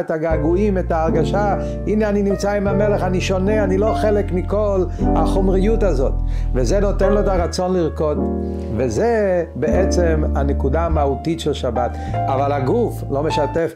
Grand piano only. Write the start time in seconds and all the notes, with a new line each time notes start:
0.32 A4 C5
1.08 D3 A3 C4
1.13 F4
1.50 D5
2.30 D#5
2.69 A4 D5
3.45 C4 D4
3.87 F5
4.99 G3 B3 D4
5.04 G4 D5 F#5
7.03 G4 C#5
8.14 G3 A#3 C#4
8.20 F4
9.67 A3 C4
9.74 D4 F4 D5
10.95 F5
11.76 G5
12.14 C5 F5
13.30 A5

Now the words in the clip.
את הגעגועים, את ההרגשה, הנה אני נמצא עם המלך, אני שונה, אני לא חלק מכל החומריות הזאת, וזה נותן לו את הרצון לרקוד. וזה בעצם הנקודה המהותית של שבת. אבל הגוף לא משתף